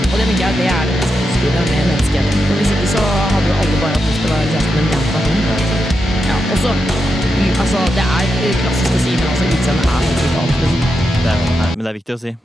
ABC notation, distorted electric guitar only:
X:1
M:6/8
L:1/8
Q:3/8=61
K:Bdor
V:1 name="Distorted electric guitar"
[B,,F,B,D] [F,B,D] [B,,F,B,D] [B,,F,B,D] [B,,F,B,D]2 | [=G,,D,=G,B,D] [G,B,D] [D,G,B,D] [G,,D,G,B,D] [D,G,B,D]2 | [A,,E,A,=CE] [A,CE] [E,A,CE] [A,,E,A,CE] [E,A,CE]2 | [F,A,CF] [A,CF] [F,A,CF] [F,A,CF] [F,A,CF]2 |
[B,,F,B,DF] [B,DF] [F,B,DF] [B,,F,B,DF] [F,B,DF]2 | [E,B,EG] [B,EG] [E,B,EG] [E,B,EG] [E,B,EG]2 |]